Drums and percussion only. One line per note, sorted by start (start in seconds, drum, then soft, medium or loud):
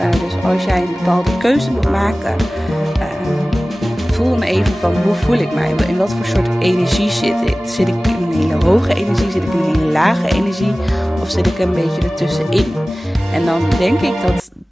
0.02 closed hi-hat soft
0.13 kick loud
0.13 snare loud
0.13 clap medium
0.13 closed hi-hat medium
0.13 high conga medium
0.30 closed hi-hat soft
0.42 open hi-hat medium
0.42 muted conga medium
0.42 low conga medium
0.59 snare soft
0.59 closed hi-hat soft
0.70 kick loud
0.70 closed hi-hat medium
0.70 low conga medium
0.86 closed hi-hat soft
0.98 open hi-hat medium
0.98 muted conga soft
1.14 closed hi-hat soft
1.27 kick loud
1.27 snare loud
1.27 clap medium
1.27 closed hi-hat medium
1.27 high conga medium
1.43 closed hi-hat soft
1.54 open hi-hat medium
1.54 high conga medium
1.71 closed hi-hat soft
1.83 kick loud
1.83 closed hi-hat medium
1.99 closed hi-hat soft
2.11 open hi-hat medium
2.11 muted conga soft
2.28 closed hi-hat soft
2.40 kick medium
2.40 snare loud
2.40 clap medium
2.40 closed hi-hat medium
2.40 high conga medium
2.57 closed hi-hat soft
2.67 open hi-hat medium
2.67 muted conga medium
2.67 low conga medium
2.85 snare soft
2.85 closed hi-hat soft
2.96 kick loud
2.96 closed hi-hat medium
3.12 closed hi-hat soft
3.24 open hi-hat medium
3.24 muted conga soft
3.24 low conga medium
3.40 closed hi-hat soft
3.52 kick loud
3.52 snare soft
3.52 high conga medium
3.70 snare medium
3.81 snare medium
3.81 high conga medium
3.97 snare medium
4.09 kick loud
4.09 closed hi-hat medium
4.09 shaker medium
4.24 closed hi-hat soft
4.24 shaker medium
4.38 open hi-hat medium
4.38 muted conga soft
4.53 closed hi-hat soft
4.53 shaker medium
4.65 kick loud
4.65 snare loud
4.65 clap medium
4.65 closed hi-hat medium
4.65 high conga medium
4.65 shaker medium
4.82 closed hi-hat medium
4.82 shaker medium
4.94 open hi-hat medium
4.94 muted conga soft
4.94 low conga medium
4.94 shaker medium
5.11 snare soft
5.11 closed hi-hat soft
5.11 shaker medium
5.22 kick medium
5.22 closed hi-hat medium
5.22 low conga medium
5.22 shaker medium
5.38 closed hi-hat soft
5.38 shaker soft
5.51 open hi-hat medium
5.51 muted conga soft
5.67 closed hi-hat soft
5.67 shaker medium
5.79 kick loud
5.79 snare loud
5.79 clap medium
5.79 closed hi-hat medium
5.79 high conga medium
5.79 shaker medium
5.94 closed hi-hat soft
5.94 shaker medium
6.06 open hi-hat medium
6.06 high conga medium
6.06 shaker soft
6.22 closed hi-hat soft
6.22 shaker soft
6.35 kick loud
6.35 closed hi-hat medium
6.35 shaker medium
6.51 closed hi-hat soft
6.51 shaker medium
6.64 open hi-hat medium
6.64 muted conga medium
6.80 closed hi-hat soft
6.80 shaker soft
6.92 kick loud
6.92 snare loud
6.92 clap medium
6.92 closed hi-hat medium
6.92 high conga medium
6.92 shaker medium
7.08 closed hi-hat soft
7.08 shaker medium
7.20 open hi-hat medium
7.20 muted conga soft
7.20 shaker medium
7.37 closed hi-hat soft
7.37 shaker medium
7.48 kick loud
7.48 closed hi-hat medium
7.48 shaker medium
7.64 closed hi-hat soft
7.64 shaker medium
7.76 open hi-hat medium
7.76 muted conga soft
7.76 low conga medium
7.93 closed hi-hat soft
7.93 shaker medium
8.05 kick loud
8.05 snare loud
8.05 clap medium
8.05 closed hi-hat medium
8.05 high conga medium
8.05 shaker medium
8.21 closed hi-hat soft
8.21 shaker medium
8.33 open hi-hat medium
8.33 high conga medium
8.33 shaker soft
8.49 closed hi-hat soft
8.49 shaker soft
8.61 kick loud
8.61 closed hi-hat medium
8.61 shaker medium
8.77 closed hi-hat soft
8.77 shaker medium
8.90 open hi-hat medium
8.90 muted conga soft
9.06 closed hi-hat soft
9.06 shaker medium
9.18 kick loud
9.18 snare loud
9.18 clap medium
9.18 closed hi-hat medium
9.18 high conga medium
9.18 shaker medium
9.34 closed hi-hat medium
9.34 shaker medium
9.46 open hi-hat medium
9.46 muted conga medium
9.46 low conga medium
9.46 shaker medium
9.63 closed hi-hat soft
9.63 shaker medium
9.74 kick loud
9.74 closed hi-hat medium
9.74 low conga medium
9.74 shaker medium
9.90 closed hi-hat soft
9.90 shaker medium
10.03 open hi-hat medium
10.03 muted conga soft
10.18 closed hi-hat soft
10.18 shaker medium
10.30 kick loud
10.30 snare loud
10.30 clap medium
10.30 closed hi-hat medium
10.30 high conga medium
10.30 shaker medium
10.46 closed hi-hat soft
10.46 shaker medium
10.59 open hi-hat medium
10.59 high conga medium
10.59 shaker soft
10.76 closed hi-hat soft
10.76 shaker medium
10.88 kick loud
10.88 closed hi-hat medium
10.88 shaker medium
11.04 closed hi-hat soft
11.04 shaker medium
11.17 open hi-hat medium
11.17 muted conga medium
11.32 closed hi-hat soft
11.32 shaker medium
11.45 kick loud
11.45 snare loud
11.45 clap medium
11.45 closed hi-hat medium
11.45 high conga medium
11.45 shaker medium
11.61 closed hi-hat medium
11.61 shaker medium
11.74 open hi-hat medium
11.74 muted conga soft
11.74 shaker medium
11.90 closed hi-hat soft
11.90 shaker medium
12.02 kick loud
12.02 closed hi-hat medium
12.02 shaker medium
12.18 closed hi-hat soft
12.18 shaker soft
12.30 open hi-hat medium
12.30 muted conga soft
12.30 low conga medium
12.46 closed hi-hat soft
12.46 shaker soft
12.58 kick loud
12.58 snare medium
12.58 clap medium
12.58 closed hi-hat medium
12.58 high conga medium
12.58 shaker medium
12.75 closed hi-hat soft
12.75 shaker medium
12.87 open hi-hat medium
12.87 high conga medium
12.87 shaker medium
13.04 closed hi-hat soft
13.04 shaker soft
13.15 kick loud
13.15 crash loud
13.44 open hi-hat medium
13.44 muted conga soft
13.61 closed hi-hat soft
13.72 kick loud
13.72 snare loud
13.72 clap medium
13.72 closed hi-hat medium
13.72 high conga medium
14.00 open hi-hat medium
14.00 muted conga soft
14.00 low conga medium
14.17 closed hi-hat soft
14.28 kick loud
14.28 closed hi-hat medium
14.28 low conga medium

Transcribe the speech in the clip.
dus als jij een bepaalde keuze moet maken, um, voel dan even van hoe voel ik mij? In wat voor soort energie zit ik? Zit ik in een hele hoge energie? Zit ik in een hele lage energie? Of zit ik een beetje ertussenin? En dan denk ik dat